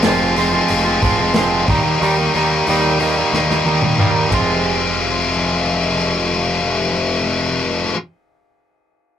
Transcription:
0.03 picked electric bass F1, clean electric guitar F3 G#3 C4 F4, snare, open hi-hat
0.37 clean electric guitar F3 G#3 C4 F4, open hi-hat
0.53 clean electric guitar G#3 C4 F4
0.68 picked electric bass F1, distorted electric guitar F3 G#3 C4 F4, open hi-hat
0.85 clean electric guitar G#3 C4 F4
1.01 picked electric bass F1, clean electric guitar F3 G#3 C4 F4, kick, open hi-hat
1.18 clean electric guitar G#3 C4 F4
1.34 picked electric bass F1, clean electric guitar F3 G#3 C4 F4, snare, open hi-hat
1.68 picked electric bass D#2, clean electric guitar D#3 G3 A#3 D#4, kick, open hi-hat
1.84 clean electric guitar G3 A#3 D#4
2.00 picked electric bass D#2, clean electric guitar D#3 G3 A#3 D#4, open hi-hat
2.18 clean electric guitar G3 A#3 D#4
2.34 picked electric bass D#2, clean electric guitar D#3 G3 A#3 D#4, open hi-hat
2.67 picked electric bass D#2, clean electric guitar D#3 G3 A#3 D#4, open hi-hat
3.00 clean electric guitar D#3 G3 A#3 D#4, open hi-hat
3.18 clean electric guitar G3 A#3 D#4
3.33 picked electric bass D#2, distorted electric guitar D#3 G3 A#3 D#4, snare
3.49 clean electric guitar G3 A#3 D#4, snare
3.65 picked electric bass D#2, clean electric guitar D#3 G3 A#3 D#4
3.81 clean electric guitar G3 A#3 D#4, high tom
3.98 picked electric bass D#2, clean electric guitar D#3 G3 A#3 D#4, mid tom
4.30 picked electric bass F1, distorted electric guitar F2 C3, clean electric guitar F3 G#3 C4, kick, ride
4.34 clean electric guitar F4

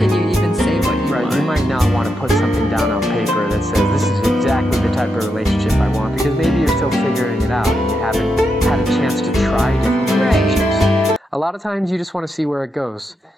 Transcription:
Already playing: upright bass G#2, nylon-string guitar G#2 F#3 A#3 C4
0.09 hollow-body jazz guitar G#4, closed hi-hat, shaker
0.34 upright bass G#2, hollow-body jazz guitar G#4, closed hi-hat, shaker
0.58 nylon-string guitar F#3 A#3 C4, hollow-body jazz guitar A#4, kick, closed hi-hat, shaker
0.82 upright bass D#2, nylon-string guitar D#3, hollow-body jazz guitar C5, kick, cross-stick, closed hi-hat, shaker
1.06 closed hi-hat, shaker
1.31 nylon-string guitar F#3 A#3 C4, closed hi-hat, shaker
1.56 upright bass G#2, kick, cross-stick, closed hi-hat, shaker
1.79 upright bass G2, nylon-string guitar G2 F3 A#3 D4, kick, closed hi-hat, shaker
2.04 closed hi-hat, shaker
2.28 upright bass G2, nylon-string guitar F3 A#3 D4, hollow-body jazz guitar A#4, cross-stick, closed hi-hat, shaker
2.53 kick, closed hi-hat, shaker
2.77 upright bass D2, nylon-string guitar D3, hollow-body jazz guitar D5, kick, closed hi-hat, shaker
3.02 nylon-string guitar F3 A#3 D4, cross-stick, closed hi-hat, shaker
3.26 hollow-body jazz guitar C5, closed hi-hat, shaker
3.51 upright bass G2, kick, closed hi-hat, shaker
3.75 nylon-string guitar G2 F3 B3 D#4, upright bass G2, hollow-body jazz guitar B4, kick, cross-stick, closed hi-hat, shaker
4.00 hollow-body jazz guitar B4, closed hi-hat, shaker
4.24 upright bass G2, nylon-string guitar F3 B3 D#4, closed hi-hat, shaker
4.48 kick, closed hi-hat, shaker
4.72 upright bass D#2, nylon-string guitar G2 F3 B3 D#4, kick, cross-stick, closed hi-hat, shaker
4.97 closed hi-hat, shaker
5.21 closed hi-hat, shaker
5.45 upright bass G2, nylon-string guitar G3 A#3 D#4, kick, cross-stick, closed hi-hat, shaker
5.69 upright bass C2, nylon-string guitar C3, kick, closed hi-hat, shaker
5.94 closed hi-hat, shaker
6.18 upright bass C2, hollow-body jazz guitar G4, cross-stick, closed hi-hat, shaker
6.43 nylon-string guitar G3 A#3 C#4, kick, closed hi-hat, shaker
6.67 upright bass A1, nylon-string guitar A2, hollow-body jazz guitar B4, kick, closed hi-hat, shaker
6.91 nylon-string guitar G3 A#3 C#4, hollow-body jazz guitar G4, cross-stick, closed hi-hat, shaker
7.16 closed hi-hat, shaker
7.40 upright bass A1, kick, closed hi-hat, shaker
7.64 upright bass D2, nylon-string guitar D3 A3 C4 F4, hollow-body jazz guitar B4, kick, cross-stick, closed hi-hat, shaker
7.89 closed hi-hat, shaker
8.13 upright bass A1, nylon-string guitar A3 C4 F4, closed hi-hat, shaker
8.37 hollow-body jazz guitar B4, kick, closed hi-hat, shaker
8.61 upright bass G1, nylon-string guitar G2 F3 B3 D4, kick, cross-stick, closed hi-hat, shaker
8.86 nylon-string guitar F3 B3 D4, closed hi-hat, shaker
9.10 closed hi-hat, shaker
9.34 upright bass G1, nylon-string guitar G3 A3 E4, kick, cross-stick, closed hi-hat, shaker
9.58 upright bass C2, nylon-string guitar C3, string section A4 E5 G5 C6, kick, closed hi-hat, shaker
9.83 hollow-body jazz guitar B3, closed hi-hat, shaker
10.07 nylon-string guitar G3 A3 E4, hollow-body jazz guitar C4, cross-stick, closed hi-hat, shaker
10.32 upright bass G2, hollow-body jazz guitar D#4, kick, closed hi-hat, shaker
10.56 nylon-string guitar G2, upright bass G2, hollow-body jazz guitar E4, kick, closed hi-hat, shaker
10.80 upright bass G2, nylon-string guitar G3 A3 E4, hollow-body jazz guitar G4, cross-stick, closed hi-hat, shaker
11.05 closed hi-hat, shaker
11.09 hollow-body jazz guitar A4

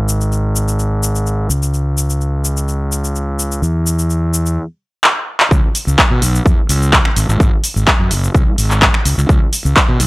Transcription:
Already playing: fingered electric bass G#1
0.09 cabasa
0.21 cabasa
0.32 cabasa
0.56 cabasa
0.68 cabasa
0.79 cabasa
1.03 cabasa
1.15 cabasa
1.27 cabasa
1.50 fingered electric bass C#2, cabasa
1.63 cabasa
1.74 cabasa
1.98 cabasa
2.10 cabasa
2.21 cabasa
2.45 cabasa
2.57 cabasa
2.68 cabasa
2.92 cabasa
3.04 cabasa
3.16 cabasa
3.39 cabasa
3.52 cabasa
3.62 fingered electric bass E2, cabasa
3.87 cabasa
3.99 cabasa
4.10 cabasa
4.34 cabasa
4.46 cabasa
5.04 clap
5.40 clap
5.51 fingered electric bass C#2, kick, cabasa
5.75 open hi-hat, cabasa
5.87 fingered electric bass C#2, cabasa
5.98 kick, clap, cabasa
6.11 fingered electric bass B2
6.22 fingered electric bass B1, open hi-hat, cabasa
6.35 cabasa
6.46 kick, cabasa
6.69 fingered electric bass C#2, open hi-hat, cabasa
6.82 cabasa
6.93 kick, clap, cabasa
7.05 finger snap
7.16 fingered electric bass G#1, open hi-hat, cabasa
7.29 fingered electric bass G#1, cabasa
7.40 fingered electric bass G#1, kick, cabasa
7.64 open hi-hat, cabasa
7.76 fingered electric bass G#1, cabasa
7.87 kick, clap, cabasa
8.00 fingered electric bass F#2
8.11 fingered electric bass F#1, open hi-hat, cabasa
8.24 cabasa
8.35 fingered electric bass C2, kick, cabasa
8.58 fingered electric bass G#1, open hi-hat, cabasa
8.71 clap, cabasa
8.82 kick, clap, cabasa
8.94 finger snap
9.05 fingered electric bass C#2, open hi-hat, cabasa
9.18 fingered electric bass C#2, cabasa
9.29 fingered electric bass C#2, kick, cabasa
9.53 open hi-hat, cabasa
9.65 fingered electric bass C#2, cabasa
9.76 kick, clap, cabasa
9.89 fingered electric bass B2
10.00 fingered electric bass B1, open hi-hat, cabasa

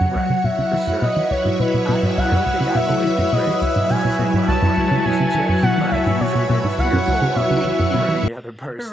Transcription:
Already playing: string machine F#3 F#4 C#5, analog synth lead F#5
0.01 synth arpeggio sound F#2
0.15 synth arpeggio sound C#2
0.30 synth arpeggio sound C#3
0.42 synth arpeggio sound B2, string machine E4, analog synth lead E5
0.59 synth arpeggio sound C#3
0.70 synth arpeggio sound E3, string machine B4
0.87 synth arpeggio sound F#2
1.02 synth arpeggio sound B2, analog synth lead D#5
1.17 synth arpeggio sound E3
1.31 synth arpeggio sound C#2, analog synth lead C#5
1.45 synth arpeggio sound G#2
1.60 synth arpeggio sound B2, analog synth lead B4
1.74 synth arpeggio sound B2
1.89 synth arpeggio sound B2
2.03 synth arpeggio sound G#2
2.17 synth arpeggio sound C#2, analog synth lead F#5
2.32 synth arpeggio sound F#2
2.46 synth arpeggio sound C#2
2.61 synth arpeggio sound C#3
2.75 synth arpeggio sound B2, analog synth lead E5
2.90 synth arpeggio sound C#3
3.04 synth arpeggio sound E3
3.18 synth arpeggio sound F#2
3.33 synth arpeggio sound B2, analog synth lead D#5
3.47 synth arpeggio sound E3
3.61 synth arpeggio sound C#2, analog synth lead E5
3.76 synth arpeggio sound G#2
3.90 synth arpeggio sound B2, analog synth lead G#5
4.05 synth arpeggio sound B2
4.19 synth arpeggio sound B2
4.34 synth arpeggio sound G#2
4.48 synth arpeggio sound C#2, analog synth lead A5
4.62 synth arpeggio sound F#2
4.77 synth arpeggio sound C#2
4.91 synth arpeggio sound C#3
5.05 synth arpeggio sound B2, analog synth lead G#5
5.20 synth arpeggio sound C#3
5.35 synth arpeggio sound E3
5.49 synth arpeggio sound F#2
5.63 synth arpeggio sound B2, analog synth lead F#5
5.78 synth arpeggio sound E3
5.92 synth arpeggio sound C#2, analog synth lead E5
6.06 synth arpeggio sound G#2
6.21 synth arpeggio sound B2, analog synth lead C#5
6.35 synth arpeggio sound B2
6.50 synth arpeggio sound B2
6.64 synth arpeggio sound G#2
6.78 synth arpeggio sound C#2, analog synth lead F#5
6.93 synth arpeggio sound F#2
7.08 synth arpeggio sound C#2
7.22 synth arpeggio sound C#3
7.36 synth arpeggio sound B2, analog synth lead E5
7.51 synth arpeggio sound C#3
7.65 synth arpeggio sound E3
7.80 synth arpeggio sound F#2
7.94 synth arpeggio sound B2, analog synth lead E5
8.09 synth arpeggio sound E3
8.23 synth arpeggio sound G#2

